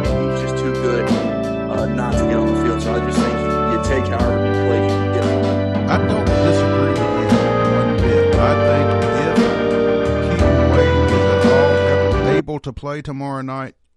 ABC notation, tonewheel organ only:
X:1
M:6/8
L:1/8
Q:3/8=58
K:G
V:1 name="Tonewheel organ"
[G,CEc]3 [^C,G,EGA]3 | [F,A,DA]6 | [G,B,DB]6 | [E,DE_B=B]3 [_A,CD_Bg]3 |
[_E,G,=FGd]6 | [G,DEBf]6 |]